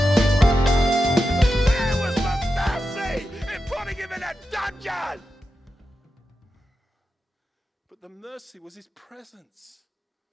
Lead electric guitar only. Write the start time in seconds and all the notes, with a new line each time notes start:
Already playing: D5
0.42 F5
0.67 F5
1.42 B4
1.67 C5
2.17 G5
2.42 F5
2.67 E5
3.42 E5
4.17 D5
4.43 C5